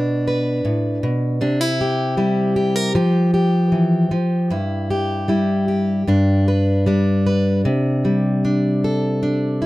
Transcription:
Already playing: B2 D4
0.28 B4
0.65 A2
1.03 B2
1.41 C3 D4
1.61 E4
1.81 G4
2.17 G3 E4
2.56 G4
2.76 A#4
2.95 F3 G4
3.34 G4
3.72 E3
4.11 F3
4.50 G2 E4
4.90 G4
5.28 G3 E4
5.68 G4
6.08 G2 D4
6.48 B4
6.86 G3 D4
7.27 B4
7.65 C3
8.05 G3
8.45 D4
8.84 A4
9.23 D4
9.62 E4

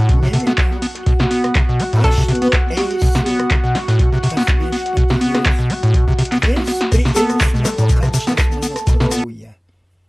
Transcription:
Already playing: A2 F#4 F#5
0.09 B2, kick, closed hi-hat
0.22 C3, snare
0.33 C3, closed hi-hat, open hi-hat
0.40 closed hi-hat
0.47 B3, snare, closed hi-hat
0.58 kick, snare, clap, closed hi-hat
0.71 snare
0.82 B3, closed hi-hat, open hi-hat
0.95 snare, closed hi-hat
1.06 B2, kick, closed hi-hat
1.19 C3, snare, closed hi-hat
1.31 B3, closed hi-hat, open hi-hat
1.44 cross-stick, closed hi-hat
1.55 B2, kick, snare, clap, closed hi-hat
1.69 B2, snare
1.80 B3, closed hi-hat, open hi-hat
1.93 A2, closed hi-hat
2.04 B2 A4, kick, closed hi-hat
2.17 C3, kick
2.28 C3, closed hi-hat, open hi-hat
2.35 closed hi-hat
2.42 B3, closed hi-hat
2.53 kick, snare, clap, closed hi-hat
2.77 B3, snare, closed hi-hat, open hi-hat
2.90 snare, closed hi-hat
3.02 B2, kick, closed hi-hat
3.15 C3, snare
3.26 B3, closed hi-hat, open hi-hat
3.39 cross-stick, closed hi-hat
3.50 B2, kick, snare, clap, closed hi-hat
3.64 B2, snare
3.75 B3, snare, closed hi-hat, open hi-hat
3.88 A2, snare, closed hi-hat
3.99 B2, kick, closed hi-hat
4.12 C3, snare
4.23 C3, closed hi-hat, open hi-hat
4.30 closed hi-hat
4.37 B3, snare, closed hi-hat
4.48 kick, snare, clap, closed hi-hat
4.61 snare
4.72 B3, closed hi-hat, open hi-hat
4.86 snare, closed hi-hat
4.97 B2, kick, closed hi-hat
5.10 C3, snare, closed hi-hat
5.21 B3, closed hi-hat, open hi-hat
5.35 cross-stick, snare, closed hi-hat
5.45 B2, kick, snare, clap, closed hi-hat
5.59 B2, snare
5.70 B3, closed hi-hat, open hi-hat
5.83 A2, snare, closed hi-hat
5.94 B2, kick, closed hi-hat
6.08 C3, kick
6.19 C3, closed hi-hat, open hi-hat
6.25 closed hi-hat
6.32 B3, snare, clap, closed hi-hat
6.43 kick, snare, clap, closed hi-hat
6.56 snare
6.67 B3, snare, closed hi-hat, open hi-hat
6.81 snare, closed hi-hat
6.92 B2 A4 A5, kick, cross-stick, closed hi-hat, crash, shaker
7.05 C3, snare, shaker
7.15 B3 A4, closed hi-hat, open hi-hat, shaker
7.30 cross-stick, closed hi-hat, shaker
7.40 B2, kick, snare, clap, closed hi-hat, shaker
7.54 B2, snare, shaker
7.65 B3, cross-stick, snare, closed hi-hat, open hi-hat, shaker
7.78 A2, closed hi-hat, shaker
7.89 B2, kick, closed hi-hat, shaker
8.02 C3, cross-stick, snare, shaker
8.14 C3, closed hi-hat, open hi-hat, shaker
8.20 closed hi-hat
8.27 B3, snare, closed hi-hat, shaker
8.37 kick, cross-stick, snare, clap, closed hi-hat, shaker
8.51 snare, shaker
8.62 B3, closed hi-hat, open hi-hat, shaker
8.76 cross-stick, snare, closed hi-hat, shaker
8.87 B2, kick, closed hi-hat, shaker
9.00 C3, snare, closed hi-hat, shaker
9.11 B3, cross-stick, closed hi-hat, open hi-hat, shaker

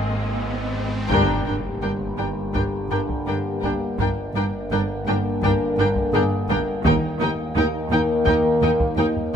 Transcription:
Already playing: G#1 G#2 C4 G#4 D#5, riser
1.09 G1 G2 D3 G3 A#3 D4 G4 A#4 G5, taiko, impact
1.44 G1 G2 D4 A#4 G5
1.82 G1 G2 G3 D4 A#4 G5
2.17 G1 G2 D4 G4 A#4 G5
2.54 G1 G2 G3 D4 A#4 G5, taiko
2.91 G1 G2 D4 A#4 G5
3.09 taiko
3.27 G1 G2 D4 A#4 G5
3.62 G1 G2 D4 A#4 G5, taiko
3.99 G1 G2 D3 A#3 D4 A#4 G5, taiko
4.35 G1 G2 D4 A#4 G5
4.71 G1 G2 G3 D4 A#4 G5
5.07 G1 G2 D4 A#4 G5
5.42 G1 G2 G3 D4 A#4 G5, taiko
5.78 G1 G2 D4 A#4 G5
5.96 taiko
6.13 G1 G2 D4 G#4 A#4 G5
6.49 G1 G2 D4 A#4 G5, taiko
6.84 D#2 D#3 A#3 D#4 A#4 G5, taiko
7.20 D#2 D#3 D#4 A#4 G5
7.55 D#2 D#4 A#4 G5
7.91 D#2 D#3 D#4 A#4 G5
8.26 D#2 D#4 A#4 G5, taiko
8.62 D#2 D#3 D#4 A#4 G5
8.80 taiko
8.97 D#2 D#3 D#4 A#4 G5
9.16 taiko low

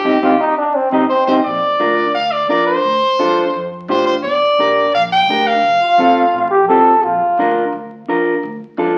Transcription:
Already playing: G4
0.05 C2 C4 D#4 G4
0.22 C2 C4 D#4 F4 G4
0.40 D#4
0.58 D4
0.75 C4
0.92 C2 C4 D#4 G4
1.09 C4 C5
1.27 C2 C4 D#4 G4 C5
1.44 A#1 D5
1.80 D2 D4 F4 A#4
2.15 D2 F5
2.32 D5
2.49 F2 D4 F4 A#4 D5
2.67 C5
2.84 D2
3.19 F2 D4 F4 A4
3.54 F2
3.88 A1 D4 F4 G4 C5
4.07 C5
4.23 G1 D5
4.58 A#1 D4 G4 A#4
4.93 A#1 F5
5.13 G5
5.28 D2 D4 G4 A#4
5.47 F5
5.63 F1
5.81 F4
5.98 A1 C4 F4 A4
6.34 A1
6.51 G4
6.68 C2 C4 F4 G4 A4
7.03 A#1 F4
7.37 D2 D4 F4 A#4
7.73 D2
8.08 F2 D4 F4 A#4
8.43 D2
8.77 F2 D4 F4 A4

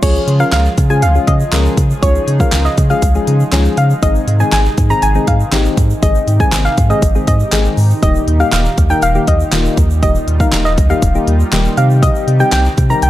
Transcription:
0.02 C#2 C#3 F3 G#3 C#4 F4 G#4 C#5, kick, closed hi-hat, crash, shaker
0.15 shaker
0.28 C#3, closed hi-hat
0.40 F3 G#3 C#4 F4 A#4 F5, shaker
0.52 C#2 F5, snare, clap, closed hi-hat, shaker
0.65 shaker
0.78 C#3, kick, closed hi-hat, shaker
0.90 F3 G#3 C#4 F4 G#4 G#5, shaker
1.02 C#2 F5, closed hi-hat, shaker
1.15 F3 G#3 C#4 F4 G#4, shaker
1.27 C#3 D#5, kick, closed hi-hat
1.40 shaker
1.52 C#2 F3 G#3 C#4 F4 A#4, snare, clap, closed hi-hat, shaker
1.65 shaker
1.77 C#3, kick, closed hi-hat, shaker
1.90 shaker
2.02 C#2 F3 G#3 C#4 D#4 F4 G#4 C#5, kick, closed hi-hat, shaker
2.15 shaker
2.28 C#3, closed hi-hat
2.40 F3 G#3 C#4 F4 A#4 F5, kick, shaker
2.52 C#2, snare, clap, closed hi-hat, shaker
2.65 D#5, shaker
2.78 C#3, kick, closed hi-hat, shaker
2.90 F3 G#3 C#4 F4 G#4 F5, shaker
3.02 C#2, kick, closed hi-hat, shaker
3.15 F3 G#3 C#4 F4 G#4, shaker
3.27 C#3, closed hi-hat
3.40 shaker
3.52 C#2 F3 G#3 C#4 F4 G#4, snare, clap, closed hi-hat, shaker
3.65 shaker
3.77 C#3 F5, closed hi-hat, shaker
3.90 shaker
4.02 G#1 C3 D#3 G#3 C4 D#4 G#4 D#5, kick, closed hi-hat, shaker
4.15 shaker
4.28 G#2, closed hi-hat
4.40 D#3 G#3 C4 D#4 G#4 G#5, shaker
4.52 G#1 G#5, snare, clap, closed hi-hat, shaker
4.65 shaker
4.78 G#2, kick, closed hi-hat, shaker
4.90 D#3 G#3 C4 D#4 G#4 A#5, shaker
5.02 G#1 G#5, closed hi-hat, shaker
5.15 D#3 G#3 C4 D#4 G#4, shaker
5.27 G#2 F5, kick, closed hi-hat
5.40 shaker
5.52 G#1 D#3 G#3 C4 D#4 G4, snare, clap, closed hi-hat, shaker
5.65 shaker
5.77 G#2, kick, closed hi-hat, shaker
5.90 shaker
6.02 G#1 D#3 G#3 C4 D#4 G4 G#4 D#5, kick, closed hi-hat, shaker
6.15 shaker
6.28 G#2, closed hi-hat, shaker
6.40 D#3 G#3 C4 D#4 G#4 G#5, kick, shaker
6.52 G#1, snare, clap, closed hi-hat, shaker
6.65 F5, shaker
6.78 G#2, kick, closed hi-hat, shaker
6.90 D#3 G#3 C4 D#4 G#4 D#5, shaker
7.02 G#1, kick, closed hi-hat, shaker
7.15 D#3 G#3 C4 D#4 G#4, shaker
7.27 G#2 D#5, kick, closed hi-hat, shaker
7.40 shaker
7.52 G#1 D#3 G#3 C4 D#4 G#4, snare, clap, closed hi-hat, shaker
7.65 shaker
7.77 G#2, open hi-hat, shaker
7.90 shaker
8.02 D#1 A#2 D#3 G3 A#3 D#4 G4 D#5, kick, closed hi-hat, shaker
8.15 shaker
8.28 D#2, closed hi-hat
8.40 D#3 G3 A#3 D#4 G4 F5, shaker
8.52 D#1 F5, snare, clap, closed hi-hat, shaker
8.65 shaker
8.78 D#2, kick, closed hi-hat, shaker
8.90 D#3 G3 A#3 D#4 A#4 G5, shaker
9.02 D#1 F5, closed hi-hat, shaker
9.15 D#3 G3 A#3 D#4 G4, shaker
9.27 D#2 D#5, kick, closed hi-hat
9.40 shaker
9.52 D#1 D#3 G3 A#3 D#4 F4, snare, clap, closed hi-hat, shaker
9.65 shaker
9.77 D#2, kick, closed hi-hat, shaker
9.90 shaker
10.02 D#1 D#3 G3 A#3 D#4 F4 G4 D#5, kick, closed hi-hat, shaker
10.15 shaker
10.28 D#2, closed hi-hat
10.40 D#3 G3 A#3 D#4 A#4 F5, kick, shaker
10.52 D#1, snare, clap, closed hi-hat, shaker
10.65 D#5, shaker
10.78 D#2, kick, closed hi-hat, shaker
10.90 D#3 G3 A#3 D#4 G4 F5, shaker
11.02 D#1, kick, closed hi-hat, shaker
11.15 D#3 G3 A#3 D#4 G4, shaker
11.27 D#2, closed hi-hat
11.40 shaker
11.52 D#1 D#3 G3 A#3 D#4 G4, snare, clap, closed hi-hat, shaker
11.65 shaker
11.77 C3 D#3 G3 C4 D#4 G4 F5, closed hi-hat, shaker
11.90 shaker
12.02 D#5, kick, closed hi-hat, shaker
12.15 shaker
12.28 C3, closed hi-hat
12.40 D#3 G3 C4 D#4 G4 G5, shaker
12.52 C2 G5, snare, clap, closed hi-hat, shaker
12.65 shaker
12.78 C3, kick, closed hi-hat, shaker
12.90 D#3 G3 C4 D#4 A#4 A#5, shaker
13.02 C2 G5, closed hi-hat, shaker

